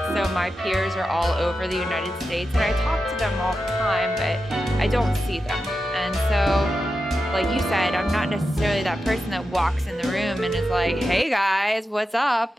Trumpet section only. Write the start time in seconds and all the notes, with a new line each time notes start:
0.58 F#4 C#5 D5 E5
2.54 G4 A4 C5 E5
4.50 A4 B4 C#5 F#5
5.49 A4 B4 C#5 F#5
6.62 G#4 D5 E5 F5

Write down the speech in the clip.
So my peers are all over the United States and I talk to them all the time, but I don't see them. And so like you said, I'm not necessarily that person that walks in the room and is like, "Hey guys, what's up?